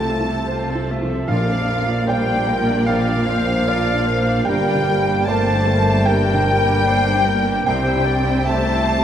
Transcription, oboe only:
0.00 0.89 A5 medium
1.27 2.04 F5 medium
2.07 2.89 G5 loud
2.87 4.49 F5 loud
4.48 5.28 G5 loud
5.26 6.08 A5 loud
6.07 7.66 G5 loud
7.66 8.19 G5 medium
8.47 9.04 A5 loud

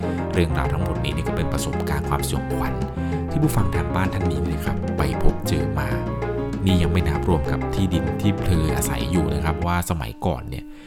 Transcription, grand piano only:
0.04 0.16 C3 medium
0.04 0.16 C4 medium
0.04 0.16 C5 medium
0.19 0.44 D#3 medium
0.19 0.44 D#4 medium
0.19 0.44 F4 medium
0.50 0.75 C3 medium
0.50 0.75 C4 medium
0.50 0.75 C5 medium
0.80 0.93 D#3 medium
0.80 0.93 D#4 medium
0.80 0.93 F4 medium
0.96 1.09 D#3 medium
0.96 1.09 D#4 medium
0.96 1.09 F4 medium
1.12 1.24 C#3 medium
1.12 1.24 C#4 medium
1.12 1.24 C#5 medium
1.27 1.40 F3 medium
1.27 1.40 F4 medium
1.27 1.40 G#4 medium
1.42 1.68 C#3 medium
1.42 1.68 C#4 medium
1.42 1.68 C#5 medium
1.73 1.98 F3 medium
1.73 1.99 F4 medium
1.73 1.99 G#4 medium
2.04 2.29 F3 medium
2.04 2.30 F4 medium
2.04 2.30 G#4 medium
2.35 2.48 C3 medium
2.35 2.48 C4 medium
2.35 2.48 C5 medium
2.51 2.63 C3 medium
2.51 2.64 C4 medium
2.51 2.64 C5 medium
2.66 2.91 E3 medium
2.66 2.91 E4 medium
2.66 2.92 G4 medium
2.96 3.22 C3 medium
2.96 3.22 C4 medium
2.96 3.22 C5 medium
3.28 3.40 E3 medium
3.28 3.41 E4 medium
3.28 3.41 G4 medium
3.43 3.56 E3 medium
3.43 3.56 E4 medium
3.43 3.56 G4 medium
3.59 3.71 C#3 medium
3.59 3.72 C#4 medium
3.59 3.72 C#5 medium
3.74 3.87 F3 medium
3.74 3.87 F4 medium
3.74 3.87 G#4 medium
3.89 4.15 C#3 medium
3.89 4.15 C#4 medium
3.89 4.15 C#5 medium
4.20 4.46 F3 medium
4.20 4.46 F4 medium
4.20 4.46 G#4 medium
4.52 4.77 F3 medium
4.52 4.77 F4 medium
4.52 4.78 G#4 medium
4.82 4.95 C3 medium
4.82 4.95 C4 medium
4.82 4.96 C5 medium
4.98 5.11 C3 medium
4.98 5.11 C4 medium
4.98 5.11 C5 medium
5.14 5.39 D#3 medium
5.14 5.39 D#4 medium
5.14 5.39 F4 medium
5.45 5.70 C3 medium
5.45 5.70 C4 medium
5.45 5.70 C5 medium
5.76 5.88 D#3 medium
5.76 5.89 D#4 medium
5.76 5.89 F4 medium
5.91 6.04 D#3 medium
5.91 6.04 D#4 medium
5.91 6.04 F4 medium
6.07 6.19 C#3 medium
6.07 6.19 C#4 medium
6.07 6.19 C#5 medium
6.22 6.34 F3 medium
6.22 6.34 F4 medium
6.22 6.35 G#4 medium
6.37 6.63 C#3 medium
6.37 6.63 C#4 medium
6.37 6.63 C#5 medium
6.69 6.94 F3 medium
6.69 6.94 F4 medium
6.69 6.94 G#4 medium
7.00 7.25 F3 medium
7.00 7.25 F4 medium
7.00 7.25 G#4 medium
7.30 7.43 C3 medium
7.30 7.43 C4 medium
7.30 7.43 C5 medium
7.46 7.58 C3 medium
7.46 7.58 C4 medium
7.46 7.59 C5 medium
7.62 7.87 E3 medium
7.62 7.87 E4 medium
7.62 7.87 G4 medium
7.93 8.18 C3 medium
7.93 8.18 C4 medium
7.93 8.18 C5 medium
8.23 8.36 E3 medium
8.23 8.36 E4 medium
8.23 8.36 G4 medium
8.38 8.51 E3 medium
8.38 8.51 E4 medium
8.38 8.51 G4 medium
8.53 8.66 C#3 medium
8.53 8.66 C#4 medium
8.53 8.67 C#5 medium
8.69 8.82 F3 medium
8.69 8.82 F4 medium
8.69 8.82 G#4 medium
8.85 9.10 C#3 medium
8.85 9.10 C#4 medium
8.85 9.10 C#5 medium
9.16 9.41 F3 medium
9.16 9.41 F4 medium
9.16 9.42 G#4 medium
9.47 9.64 F3 medium
9.47 9.64 F4 medium
9.47 9.64 G#4 medium

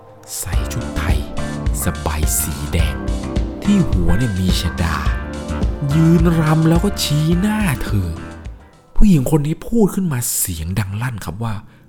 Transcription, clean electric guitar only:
0.52 0.68 F4 loud
0.52 0.68 C5 medium
0.52 0.68 D5 loud
0.80 muted clean electric guitar stroke soft
1.24 muted clean electric guitar stroke soft
1.37 1.53 F4 medium
1.37 1.53 C5 medium
1.37 1.53 D5 medium
1.66 muted clean electric guitar stroke soft
1.81 2.02 F4 loud
1.81 2.02 C5 medium
1.81 2.02 D5 loud
2.22 2.44 F4 medium
2.22 2.45 C5 medium
2.22 2.45 F5 medium
2.66 muted clean electric guitar stroke soft
2.79 2.94 E4 medium
2.79 2.94 A#4 medium
2.79 2.95 C5 loud
3.08 muted clean electric guitar stroke soft
3.50 muted clean electric guitar stroke soft
3.64 3.79 E4 medium
3.64 3.80 A#4 medium
3.64 3.80 D5 medium
3.92 muted clean electric guitar stroke soft
4.08 4.29 E4 loud
4.08 4.29 A#4 medium
4.08 4.29 C5 loud
4.49 4.71 E4 medium
4.49 4.71 A#4 medium
4.49 4.71 C5 medium
4.49 4.92 D5 medium
4.93 muted clean electric guitar stroke soft
5.05 5.21 F4 loud
5.05 5.21 C5 loud
5.05 5.21 D5 loud
5.34 muted clean electric guitar stroke soft
5.78 muted clean electric guitar stroke soft
5.90 6.06 F4 medium
5.90 6.06 C5 medium
5.90 6.06 E5 medium
6.18 muted clean electric guitar stroke soft
6.33 6.54 F4 loud
6.33 6.55 C5 loud
6.33 6.55 D5 medium
6.74 6.97 F4 medium
6.74 6.97 C5 medium
6.74 6.97 F5 medium
7.18 muted clean electric guitar stroke soft
7.31 7.47 E4 loud
7.31 7.47 G4 medium
7.31 7.47 D5 loud
7.60 muted clean electric guitar stroke soft
8.03 muted clean electric guitar stroke soft
8.16 8.32 E4 medium
8.16 8.32 G4 medium
8.16 8.32 A4 medium
8.44 muted clean electric guitar stroke soft
8.59 8.73 E4 loud
8.59 8.81 G4 medium
8.59 8.81 A#4 loud
8.73 9.00 E5 medium
9.01 9.23 E4 medium
9.01 9.23 G4 medium
9.01 9.24 E5 loud
9.01 9.54 G5 medium
9.44 muted clean electric guitar stroke soft

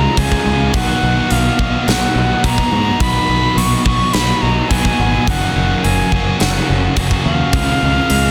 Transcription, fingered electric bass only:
0.17 0.34 C#2 medium
0.46 0.74 C#2 medium
0.74 0.91 B1 loud
1.03 1.20 B1 medium
1.31 1.48 B1 medium
1.59 1.76 B1 medium
1.88 2.05 B1 medium
2.15 2.33 B1 medium
2.44 2.61 B1 medium
2.72 2.89 G#2 medium
3.00 3.18 B1 medium
3.29 3.46 B1 medium
3.57 3.74 B1 medium
3.85 4.03 B1 medium
4.14 4.31 B1 medium
4.42 4.59 B1 medium
4.71 4.88 B1 medium
4.99 5.16 G#1 medium
5.27 5.44 F#1 loud
5.56 5.73 F#1 medium
5.84 6.01 F#1 medium
6.12 6.29 F#1 medium
6.41 6.58 F#1 medium
6.70 6.86 F#1 medium
6.97 7.14 F#1 medium
7.25 7.42 D#2 medium
7.53 7.70 C#2 loud
7.82 7.99 C#2 medium
8.10 8.27 C#2 medium

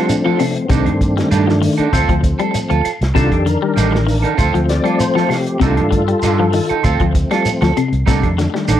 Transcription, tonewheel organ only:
0.00 0.66 F3 soft
0.00 0.66 A3 soft
0.00 0.53 C4 medium
0.09 0.24 D4 medium
0.25 0.39 F4 medium
0.39 0.54 D4 medium
0.54 0.69 C4 medium
0.65 1.88 D#3 medium
0.65 0.69 B3 medium
0.69 1.89 A3 soft
0.69 1.30 C4 loud
0.69 1.89 D4 medium
1.93 2.81 F3 medium
1.93 2.81 A3 medium
1.93 2.81 C4 medium
3.14 4.34 D#3 medium
3.14 4.35 D4 medium
3.14 3.31 F4 loud
3.14 3.41 A4 medium
3.33 3.47 G4 medium
3.42 3.46 A4 medium
3.47 4.36 A#4 loud
4.39 5.58 F3 medium
4.39 5.58 A3 soft
4.39 5.58 C4 medium
4.69 4.99 D5 medium
5.01 5.30 C5 medium
5.32 5.62 G4 medium
5.61 6.03 D#3 medium
5.61 6.03 A3 soft
5.61 6.04 D4 medium
5.61 6.81 F4 medium
5.61 6.81 A4 loud
6.83 7.72 F3 medium
6.83 7.72 A3 soft
6.83 7.72 C4 medium
8.07 8.80 D#3 medium
8.07 8.80 A3 medium
8.07 8.64 D4 medium
8.65 8.69 D4 medium
8.69 8.80 D#4 loud

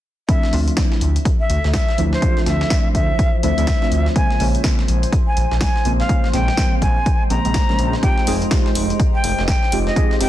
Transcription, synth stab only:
0.28 0.50 F3 medium
0.28 0.50 A3 medium
0.28 0.51 C4 medium
0.28 0.51 D4 medium
0.28 0.51 E4 loud
0.52 0.73 F3 medium
0.52 0.73 A3 medium
0.52 0.73 C4 medium
0.52 0.73 D4 medium
0.52 0.73 F4 loud
0.76 1.95 F3 medium
0.76 1.96 A3 medium
0.76 1.96 C4 medium
0.76 1.96 D4 medium
0.76 1.96 E4 medium
1.98 2.20 F3 medium
1.98 2.20 A3 medium
1.98 2.20 C4 medium
1.98 2.20 D4 medium
1.98 2.20 E4 medium
2.22 2.44 F3 medium
2.22 2.44 A3 medium
2.22 2.44 C4 medium
2.22 2.44 D4 medium
2.22 2.44 F4 loud
2.46 2.61 F3 medium
2.46 2.61 A3 medium
2.46 2.61 C4 medium
2.46 2.61 D4 medium
2.46 2.61 E4 medium
2.70 3.41 F3 medium
2.70 3.41 A3 medium
2.70 3.41 C4 medium
2.70 3.41 D4 medium
2.70 3.41 E4 loud
3.43 3.55 F3 medium
3.43 3.56 A3 medium
3.43 3.56 C4 medium
3.43 3.56 D4 medium
3.43 3.56 E4 loud
3.58 3.78 F3 medium
3.58 3.78 A3 medium
3.58 3.79 C4 medium
3.58 3.79 D4 medium
3.58 3.79 E4 loud
3.82 4.13 F3 medium
3.82 4.13 A3 medium
3.82 4.13 C4 medium
3.82 4.14 D4 medium
3.82 4.14 F4 medium
4.15 4.37 C#3 medium
4.15 4.38 F3 medium
4.15 4.38 G#3 medium
4.15 4.38 A#3 medium
4.15 4.38 C4 loud
4.40 4.60 C#3 medium
4.40 4.60 F3 medium
4.40 4.60 G#3 medium
4.40 4.60 A#3 medium
4.40 4.60 C#4 loud
4.63 5.82 C#3 medium
4.63 5.83 F3 medium
4.63 5.83 A#3 medium
4.63 5.83 C4 medium
5.85 6.07 C#3 medium
5.85 6.07 F3 medium
5.85 6.07 G#3 medium
5.85 6.07 A#3 medium
5.85 6.07 C4 medium
6.09 6.31 C#3 loud
6.09 6.31 F3 medium
6.09 6.31 G#3 medium
6.09 6.31 A#3 medium
6.09 6.31 C#4 loud
6.33 6.48 C#3 medium
6.33 6.48 F3 medium
6.33 6.48 G#3 medium
6.33 6.48 A#3 medium
6.33 6.48 C4 medium
6.57 7.28 C#3 medium
6.57 7.28 F3 medium
6.57 7.28 G#3 medium
6.57 7.28 A#3 medium
6.57 7.28 C4 loud
7.30 7.43 C#3 medium
7.30 7.43 F3 medium
7.30 7.43 G#3 medium
7.30 7.43 A#3 medium
7.30 7.43 C4 loud
7.45 7.65 C#3 medium
7.45 7.66 F3 medium
7.45 7.66 G#3 medium
7.45 7.66 A#3 medium
7.45 7.66 C4 loud
7.69 8.00 C#3 medium
7.69 8.01 F3 medium
7.69 8.01 G#3 medium
7.69 8.01 A#3 medium
7.69 8.01 C#4 medium
8.03 8.25 G#3 medium
8.03 8.25 C4 medium
8.03 8.25 D#4 medium
8.03 8.25 F4 medium
8.03 8.25 G4 loud
8.27 8.47 G#3 medium
8.27 8.47 C4 medium
8.27 8.47 D#4 medium
8.27 8.47 F4 medium
8.27 8.47 G#4 loud
8.50 9.70 G#3 medium
8.50 9.70 C4 medium
8.50 9.70 D#4 medium
8.50 9.70 F4 medium
8.50 9.70 G4 medium
9.72 9.94 G#3 medium
9.72 9.94 C4 medium
9.72 9.94 D#4 medium
9.72 9.94 F4 medium
9.72 9.94 G4 medium
9.96 10.18 G#3 medium
9.96 10.18 C4 medium
9.96 10.18 D#4 medium
9.96 10.18 F4 medium
9.96 10.19 G#4 loud
10.20 10.29 G#3 medium
10.20 10.29 C4 medium
10.20 10.29 D#4 medium
10.20 10.29 F4 medium
10.20 10.29 G4 medium

